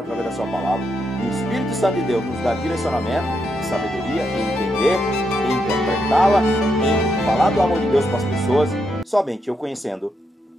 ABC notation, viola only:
X:1
M:3/4
L:1/8
Q:1/4=160
K:C
V:1 name="Viola"
E C E C E C | D B, D B, D B, | E C E C E C | G E G E G E |
[K:G] A G A G A G | A F A F A F | G2 E D C2 | B,2 B,2 D E |]